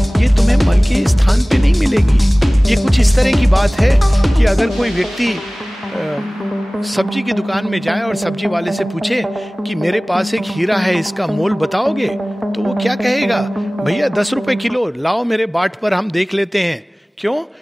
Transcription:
0.04 closed hi-hat, tambourine
0.15 G#3, kick, closed hi-hat, tambourine
0.27 G1, snare, closed hi-hat
0.37 G1 G3, snare, closed hi-hat, open hi-hat, tambourine
0.49 G1 G3, snare, closed hi-hat, tambourine
0.60 kick, snare, closed hi-hat, tambourine
0.71 G1 G#3, snare, closed hi-hat
0.83 G1, snare, open hi-hat, tambourine
0.95 G3, snare, closed hi-hat, tambourine
1.05 G3, kick, closed hi-hat, tambourine
1.18 G1, closed hi-hat
1.29 G1 G#3, closed hi-hat, open hi-hat, tambourine
1.40 closed hi-hat, tambourine
1.51 G3, kick, snare, closed hi-hat, tambourine
1.63 G1 G3, snare, closed hi-hat
1.73 G1, snare, closed hi-hat, open hi-hat, tambourine
1.86 G#3, closed hi-hat, tambourine
1.97 kick, closed hi-hat, tambourine
2.08 G1 G3, snare, closed hi-hat
2.19 G1 G3, snare, closed hi-hat, open hi-hat, tambourine
2.31 G1, closed hi-hat, tambourine
2.41 G#3, kick, snare, closed hi-hat, tambourine
2.53 G1, snare, closed hi-hat
2.64 G1 G3, closed hi-hat, open hi-hat, tambourine
2.77 G3, closed hi-hat, tambourine
2.87 kick, closed hi-hat
2.99 G1 G#3, snare, closed hi-hat
3.10 G1, closed hi-hat, open hi-hat, tambourine
3.22 G3, closed hi-hat, tambourine
3.33 G3, kick, snare, closed hi-hat
3.45 G1, closed hi-hat
3.55 G1 G#3, closed hi-hat, open hi-hat, tambourine
3.67 closed hi-hat, tambourine
3.78 G3, kick, closed hi-hat
3.90 G1 G3, snare, closed hi-hat
4.01 G1 G4, closed hi-hat, open hi-hat, tambourine
4.13 G1 G3, snare, closed hi-hat, tambourine
4.24 kick, snare, closed hi-hat
4.36 G1 D#4, snare, closed hi-hat
4.47 G1 G#3, closed hi-hat, open hi-hat, tambourine
4.58 A#3, snare, closed hi-hat, tambourine
4.69 G3, closed hi-hat, crash, downlifter
4.81 G3, closed hi-hat
5.04 G#3
5.15 closed hi-hat
5.27 G3, closed hi-hat
5.38 G3
5.49 closed hi-hat
5.60 G#3, closed hi-hat
5.72 closed hi-hat
5.83 G3
5.95 G3, closed hi-hat
6.06 closed hi-hat
6.17 G#3, closed hi-hat
6.40 G3, closed hi-hat
6.51 G3, closed hi-hat
6.63 closed hi-hat
6.74 G#3
6.86 closed hi-hat
6.97 G3, closed hi-hat
7.08 G3, closed hi-hat
7.31 G#3, closed hi-hat
7.42 closed hi-hat
7.54 G3, closed hi-hat
7.65 G3
7.77 closed hi-hat
7.88 G#3, closed hi-hat
7.99 closed hi-hat
8.10 G3
8.22 G3, closed hi-hat
8.33 closed hi-hat
8.45 G#3, closed hi-hat
8.68 G3, closed hi-hat
8.79 G3, closed hi-hat
8.90 closed hi-hat
9.01 G#3
9.13 closed hi-hat
9.24 G3, closed hi-hat
9.36 G3, closed hi-hat
9.58 G#3, closed hi-hat
9.70 closed hi-hat
9.81 G3, closed hi-hat
9.92 G3
10.04 closed hi-hat
10.15 G#3, closed hi-hat
10.27 closed hi-hat
10.38 G3
10.49 G3, closed hi-hat
10.60 closed hi-hat
10.72 G#3, closed hi-hat
10.95 G3, closed hi-hat
11.06 G3, closed hi-hat
11.18 closed hi-hat
11.29 G#3
11.40 closed hi-hat
11.51 G3, closed hi-hat
11.63 G3, closed hi-hat
11.86 G#3, closed hi-hat
11.97 closed hi-hat
12.08 G3, closed hi-hat
12.19 G3
12.31 closed hi-hat
12.42 G#3, closed hi-hat
12.54 closed hi-hat
12.65 G3
12.77 G3, closed hi-hat
12.88 closed hi-hat
12.99 G#3, closed hi-hat
13.22 G3, closed hi-hat
13.33 G3, closed hi-hat
13.45 closed hi-hat
13.56 G#3
13.68 closed hi-hat
13.79 G3, closed hi-hat
13.90 G3, closed hi-hat
14.13 G#3, closed hi-hat
14.24 closed hi-hat
14.36 G3, closed hi-hat
14.47 G3
14.58 closed hi-hat
14.69 G#3, closed hi-hat

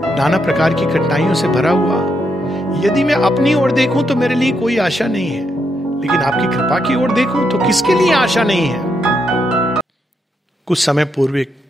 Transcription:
0.03 E1 E2 E5
0.26 G#3 C#4 E4 D#5
0.49 E1 E2 C#5
0.74 G#3 C#4 E4 B4
0.97 E1 E2 A#4
1.21 G#3 C#4 E4 G#4
1.45 F#1 F#2 F#4
1.69 F#3 C#4 E4 G#4
1.92 F#1 F#2 A#4
2.19 F#3 C#4 E4
2.43 F#1 F#2
2.66 F#3 C#4 E4
2.88 B1 B2 D#5
3.13 F#3 B3 D#4 B4
3.37 B1 B2 C#5
3.64 F#3 B3 D#4 B4
3.89 E1 E2 A#4
4.16 G#3 B3 E4 G#4
4.41 F#2
4.45 F#1 F#4
4.75 C#3 A#3 C#4
5.02 F#1 F#2
5.30 C#3 A#3 C#4
5.57 F#1 F#2
5.84 C#3 A#3 C#4
6.08 B1 G#5 D#6 G#6
6.32 D#3 F#3 B3 F#5 F#6
6.58 E5 E6
6.84 D#3 F#3 B3 D#5 D#6
7.09 C#5 C#6
7.35 D#3 F#3 B3 B4 B5
7.60 C#2 A#4 F#5 A#5
7.84 E3 F#3 A#3 B4 B5
8.08 C#5 A#5 C#6
8.34 E3 F#3 A#3
8.82 E3 F#3 A#3
9.03 B1 G#5 D#6 G#6
9.28 D#3 F#3 B3 F#5 F#6
9.51 E5 E6
9.76 D#3 D#5 D#6

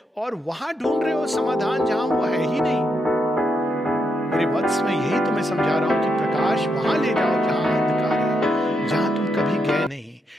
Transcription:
0.84 E3 A3 C4 E4 G4 A4 C5
1.33 C4 E4 G4 A4
1.79 C4 E4 G4 A4
2.10 D#3 A3 B3 D#4 F#4 A4 B4
2.59 B3 D#4 F#4 A4
3.05 B3 D#4 F#4 A4
3.37 D3 G#3 B3 D4 E4 G#4
3.85 B3 D4 E4 G#4
4.32 B3 D4 E4 G#4
4.63 G3 B3 D4 F4 G4
5.11 B3 D4 F4 G4
5.58 B3 D4 F4 G4
5.89 E3 A3 C4 E4 G4 C5
6.38 A3 C4 E4 G4
6.84 A3 C4 E4 G4
7.16 D#3 A3 B3 D#4 F#4 B4
7.64 A3 B3 D#4 F#4
8.10 A3 B3 D#4 F#4
8.42 D3 G#3 B3 D4 E4
8.90 G#3 B3 D4 E4
9.37 G#3 B3 D4 E4
9.68 G3 B3 D4 F4

